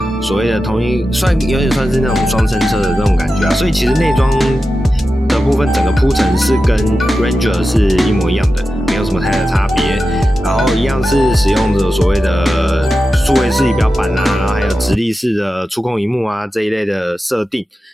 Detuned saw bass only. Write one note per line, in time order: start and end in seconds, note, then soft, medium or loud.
0.00 1.25 B1 medium
1.27 3.04 E1 medium
3.06 4.83 G1 medium
4.85 6.62 C2 medium
6.64 8.42 B1 medium
8.43 10.21 E1 medium
10.22 12.00 G1 medium
12.01 13.79 C2 medium
13.81 14.96 B1 medium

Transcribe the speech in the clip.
所谓的同一，算有点算是那种双生车的这种感觉啊，所以其实内装。的部分整个铺陈是跟 Ranger 是一模一样的，没有什么太大差别。然后一样是使用着所谓的数位式仪表板、啊，然后还有直立式的触控荧幕啊这一类的设定。